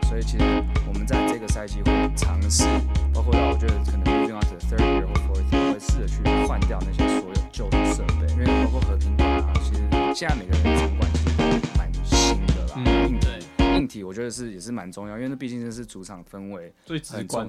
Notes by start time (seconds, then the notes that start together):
0.03 G#1, kick, closed hi-hat
0.21 closed hi-hat
0.39 C4 D#4 G#4, kick, closed hi-hat
0.59 A#1
0.75 G#1, kick, cross-stick, closed hi-hat
0.94 muted clean electric guitar stroke, closed hi-hat
1.13 C4 D#4 G#4, kick, closed hi-hat
1.32 closed hi-hat
1.49 kick, closed hi-hat
1.68 F#1, closed hi-hat
1.85 G#1 C4 D#4 G#4, kick, closed hi-hat
2.03 closed hi-hat
2.22 D#2, kick, cross-stick, closed hi-hat
2.42 closed hi-hat
2.59 C2 C4 D#4 G#4, kick, open hi-hat
2.77 muted clean electric guitar stroke, closed hi-hat
2.95 C#2, kick, closed hi-hat
3.15 closed hi-hat
3.33 C#4 F4 G#4, kick, closed hi-hat
3.51 C#2, closed hi-hat
3.68 C2, kick, cross-stick, closed hi-hat
3.87 muted clean electric guitar stroke, closed hi-hat
4.06 C#4 F4 G#4, kick, closed hi-hat
4.25 closed hi-hat
4.42 kick, closed hi-hat
4.60 A#1, closed hi-hat
4.78 G#1 C#4 F4 G#4, kick, closed hi-hat
5.16 C2, kick, cross-stick, closed hi-hat
5.35 closed hi-hat
5.52 C#4 F4 G#4, kick, open hi-hat
5.70 muted clean electric guitar stroke, closed hi-hat
5.89 G#1, kick, closed hi-hat
6.08 closed hi-hat
6.25 C4 D#4 G#4, kick, closed hi-hat
6.45 A#1, closed hi-hat
6.62 G#1, kick, cross-stick, closed hi-hat
6.81 muted clean electric guitar stroke, closed hi-hat
6.99 C4 D#4 G#4, kick, closed hi-hat
7.18 closed hi-hat
7.35 kick, closed hi-hat
7.54 F#1, closed hi-hat
7.72 G#1 C4 D#4 G#4, kick, closed hi-hat
7.90 cross-stick, closed hi-hat
8.09 D#2, kick, cross-stick, closed hi-hat
8.28 closed hi-hat
8.46 C2 C4 D#4 G#4, kick, open hi-hat
8.64 muted clean electric guitar stroke
8.82 C#2, kick, closed hi-hat
9.01 closed hi-hat
9.19 C#4 F4 G#4, kick, closed hi-hat
9.38 C#2, closed hi-hat
9.55 C2, kick, cross-stick, closed hi-hat
9.74 muted clean electric guitar stroke, closed hi-hat
9.92 C#4 F4 G#4, kick, closed hi-hat
10.11 closed hi-hat
10.29 kick, snare
10.49 D#2
10.53 snare
10.65 C#2 A#3 D#4 G4
10.78 snare
11.02 D#2, kick, snare
11.15 snare
11.27 snare
11.39 D#1 A#3 D#4 G4, snare
11.51 snare
11.57 muted clean electric guitar stroke
11.64 snare
11.75 F#1, kick, closed hi-hat
11.94 closed hi-hat
12.12 G#1 C#4 F4 A#4, kick, closed hi-hat
12.32 closed hi-hat
12.48 A#1, kick, snare, closed hi-hat
12.68 closed hi-hat
12.86 G#1 C#4 F4 A#4, kick, closed hi-hat
13.05 closed hi-hat
13.22 kick, closed hi-hat
13.41 closed hi-hat
13.59 F#1 C#4 F4 A#4, kick, closed hi-hat